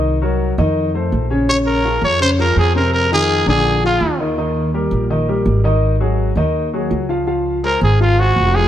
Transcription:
X:1
M:4/4
L:1/8
Q:1/4=166
K:Bbm
V:1 name="Trumpet"
z8 | d B2 d c B A B | B A2 A2 F2 z | z8 |
z8 | z2 B A F G2 A |]
V:2 name="Grand piano"
[E,Ee] [G,GB]2 [E,Ee]2 [=A,=Ac]2 [D,Dd] | [D,Dd]2 [F,FA]2 [D,Dd] [F,FA]2 [C,Cc]- | [C,Cc] [E,EF]2 [=D,=D=d]2 [F,FA]2 [E,Ee] | [E,Ee]2 [=G,=GB]2 [E,Ee] [G,GB]2 [E,Ee]- |
[E,Ee] [G,GA]2 [E,Ee]2 [G,GA]2 [F,Ff] | [F,Ff]2 [A,Ac]2 [F,Ff] [A,Ac]2 [F,Ff] |]
V:3 name="Upright bass" clef=bass
C,,3 F,,3 B,,,2- | B,,,3 F,,3 F,,2- | F,,3 B,,,3 E,,2- | E,,3 B,,,3 A,,,2- |
A,,,3 E,,3 D,,2- | D,,3 A,,,3 F,,,2 |]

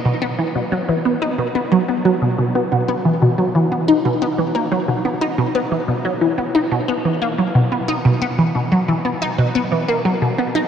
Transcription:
X:1
M:4/4
L:1/16
Q:1/4=90
K:B
V:1 name="Synth arpeggio sound" clef=bass
B,, B, E, B,, F, E, B, D B,, B, F, B, F, B,, B,, B, | B,, B, E, B,, F, E, B, D B,, B, E, A, F, B,, B, D | B,, B, E, B,, F, E, B, D B,, B, E, A, F, B,, B, D | B,, B, E, B,, F, E, B, D B,, B, E, A, F, B,, B, D |]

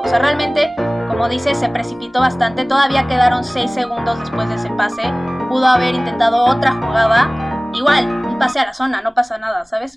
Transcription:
X:1
M:4/4
L:1/8
Q:"Swing" 1/4=169
K:Bb
V:1 name="Grand piano"
[Acf] a g f [FBd] B [FAc]2 | [DFB]6- [DFB] z | [K:Eb] e' g b e' g e' b e' | d' a b d' a d' b d' |
d' a b d' a d' b d' | e' g b e' g e' b e' |]
V:2 name="Grand piano" clef=bass
[F,,,F,,]2 [F,A,E]2 [B,,,B,,F,B,D]2 [F,,,F,,F,A,]2 | [B,,,B,,]2 [F,B,D]2 [F,,,F,,]2 [F,B,D]2 | [K:Eb] [E,,,E,,]2 [B,,,,B,,,]2 [G,B,E]2 [E,,,E,,]2 | [B,,,B,,]2 [A,B,D]2 [F,,,F,,]2 [A,B,D]2 |
[F,,,F,,]2 [A,B,D]2 [B,,,B,,]2 [D,,,D,,]2 | [E,,,E,,]2 [G,B,E]2 [B,,,B,,]2 [G,B,E]2 |]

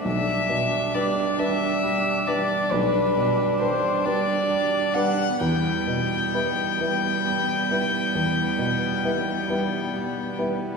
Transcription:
X:1
M:12/8
L:1/8
Q:3/8=45
K:G
V:1 name="Violin"
e2 d e2 d B2 c d2 f | g8- g3 z |]
V:2 name="Viola"
D12 | B,12 |]
V:3 name="Grand piano"
B,,, B,, [G,DB] [G,DB] G, [G,DB] B,,, B,, [G,DB] [G,DB] G, [G,DB] | E,, B,, [G,EB] [G,EB] G, [G,EB] E,, B,, [G,EB] [G,EB] G, [G,EB] |]
V:4 name="Cello" clef=bass
G,12 | G,12 |]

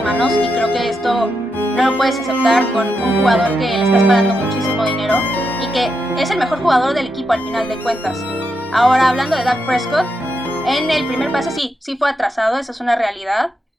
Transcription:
X:1
M:6/8
L:1/16
Q:3/8=83
K:Fm
V:1 name="Violin"
f8- f2 z2 | a2 c'2 d'2 c'3 b a2 | g3 f e2 g6 | a2 c'2 d'2 c'2 b4 |
a6 z6 | c'2 e'2 f'2 =e'3 =d' b2 | c'2 e'2 f'2 d'3 c' b2 | a2 c'2 d'2 c'3 b g2 |]
V:2 name="Grand piano"
F,,2 [A,FA]6 [A,FA]4 | F,,2 [A,Fc]6 [A,Fc]4 | E,,2 [B,Be]6 [B,Be]4 | A,,2 [CAe]4 B,,,2 [B,Fd]4 |
C,,2 [F,Fc]4 C,,2 [G,=Ec]4 | F,,2 [A,Fc]4 G,,2 [G,=EB]4 | A,,2 [F,Fc]4 B,,2 [F,FB]4 | C,,2 [F,FA]4 C,,2 [G,=EB]4 |]
V:3 name="Viola"
A8- A2 z2 | A,2 C2 D2 C3 B, A,2 | G,3 F, E,2 G,6 | C6 D6 |
F6 G4 z2 | A6 B6 | F12- | F6 B6 |]
V:4 name="Cello" clef=bass
F,6 F,2 A,2 B,2 | A,2 C2 D2 C3 B, A,2 | G,3 F, E,2 G,6 | E,6 F,6- |
F,6 =E,4 z2 | F,6 =E,6 | F,12- | F,6 =E,6 |]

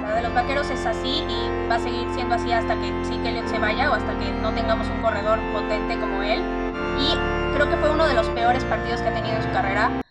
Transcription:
X:1
M:4/4
L:1/8
Q:1/4=72
K:F
V:1 name="Pipe organ"
d2 c B A2 c2 | A G c B A2 G F | f2 e d c B A G |]
V:2 name="Pipe organ" clef=bass
[F,,,F,,F,A,C]8 | [E,,,E,,G,B,C]4 [F,,,F,,F,A,C]4 | [D,,,D,,F,A,D]4 [B,,,B,,F,B,D]2 [C,,C,E,B,C]2 |]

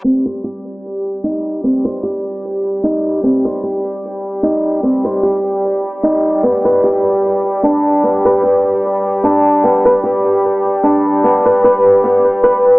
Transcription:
X:1
M:4/4
L:1/16
Q:"Swing 16ths" 1/4=75
K:Cm
V:1 name="Nylon-string guitar"
C c G4 E2 C c G4 E2 | C c G4 E2 C c G4 E2 | =B, =B G4 D2 B, B G4 D2 | =B, =B G4 D2 B, B B z B, z B z |]
V:2 name="Violin section"
[G,G]16- | [G,G]16- | [G,G]16- | [G,G]16 |]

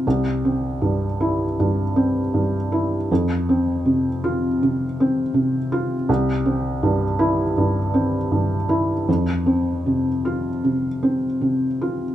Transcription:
X:1
M:4/4
L:1/8
Q:1/4=79
K:Cmix
V:1 name="Felt piano"
z3 E2 z3 | z3 F2 z3 | z3 E2 z3 | z3 F2 z3 |]
V:2 name="Felt piano" clef=bass
C,, C G,,2 G,, C G,, E | F,, C C,2 C, C C, F | C,, C G,,2 G,, C G,, E | F,, C C,2 C, C C, F |]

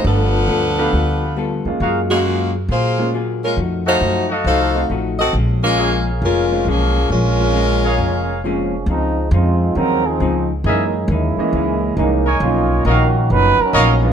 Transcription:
X:1
M:4/4
L:1/8
Q:"Swing" 1/4=136
K:Bbm
V:1 name="Trumpet section"
z3 [=G=A=Bf]3 z2 | [GABf] z6 z | z [G=Aef] z [GAef]3 z2 | z2 [ABdf]3 z3 |
z3 [ABdf]3 z2 | z8 | [ABe_f] z6 [Bdea]- | [Bdea]2 [^A^c^d^e] z3 [Acde] z |]
V:2 name="Saxophone section"
[F,=B,=D=A]6- [F,B,DA] z | z [D,A,B,G]2 z [B,FAc]2 z [A,DFB] | z [=A,EGc]2 z [E=Acf]2 z [CGAe] | z [A,B,DF]2 z [A,DFB]2 [F,B,DA]2 |
[A,DFB]6 z2 | z8 | z8 | z8 |]
V:3 name="Trombone section"
z8 | z8 | z8 | z8 |
z6 [F,A,B,D]2 | [F,A,CE]2 [A,CEF]2 [G,CEB] [F,CEA]2 z | [A,B,DE]2 [A,B,D_F]4 [A,B,DE]2 | [^A,^C^D^E]2 [^D,A,C^F]2 [^F,CD=B] [F,CD^A]2 z |]
V:4 name="Grand piano"
[=A,_C=DF]2 z [A,=B,DF] z3 [_A,_B,_DF]- | [A,B,DF]2 z3 [A,B,DF] z2 | z4 z [=A,CEG] z2 | z4 z [A,CDF] z2 |
z [A,CDF] z4 [A,CDF] z | z4 [F,A,CDE] z3 | [_F,A,B,DE] z2 [F,A,B,De]3 [F,A,B,DE] z | z6 z [A,=B,^C=D^E] |]
V:5 name="Hollow-body jazz guitar"
[=G,=B,F=A] z [G,B,FA] z [G,B,FA] z [G,B,FA] z | [G,B,FA] z [G,B,FA] z [G,B,FA] z [G,B,FA] z | [F,=A,EG] z [F,A,EG] z [F,A,EG] z [F,A,EG] z | [B,,F,A,D] z [B,,F,A,D] z [B,,F,A,D] z [B,,F,A,D] z |
[B,,F,A,D] z [B,,F,A,D] z [B,,F,A,D] z [B,,F,A,D] z | [D,F,CE] z [D,F,CE] z [D,F,CE] z [D,F,CE] z | [G,,_F,B,E] z [G,,F,B,E] z [G,,F,B,E] z [G,,F,B,E] z | [=B,,^E,^A,^D] z [B,,E,A,D] z [B,,E,A,D] z [B,,E,A,D] z |]
V:6 name="Upright bass" clef=bass
=G,,,2 =D,,2 D,,3 =E,, | G,,4 B,,4 | F,,2 G,,2 C,,2 =A,,,2 | B,,,4 F,,,2 _C,,2 |
B,,,4 F,,,4 | D,,2 F,,2 E,,2 D,,2 | G,,2 E,, z D,,2 C,,2 | =B,,,2 ^A,,,2 ^F,,, z A,,,2 |]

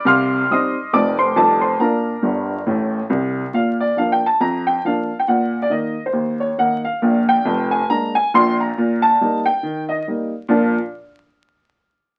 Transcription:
X:1
M:4/4
L:1/16
Q:"Swing" 1/4=138
K:Bb
V:1 name="Upright piano"
[fc'f']4 [ec'e']4 [dd']2 [cc']2 [Aa]2 [cc']2 | [Bfb]12- [Bfb]2 z2 | f2 d2 (3f2 g2 a2 b2 g2 f3 g | _g3 d e3 c3 _d2 g2 f2- |
f2 g4 _a2 b2 a2 c'2 b2- | b2 a4 g4 e2 z4 | [B,,F,DFB]2 z12 z2 |]
V:2 name="Upright piano" clef=bass
[C,,C,]4 [G,CE]4 [F,,,F,,A,CE]4 [F,,,F,,G,CE]4 | [B,,D]4 [G,,,G,,]4 [A,,,A,,]4 [C,,C,]4 | B,,4 [F,B,D]4 F,,4 [F,B,D]4 | B,,4 [E,B,E]4 E,,4 [E,B,E]4 |
[B,,,B,,]4 [F,,,F,,]4 [_A,B,D]4 [B,,,B,,]4 | B,,4 [G,B,E]4 E,4 [G,B,E]4 | z16 |]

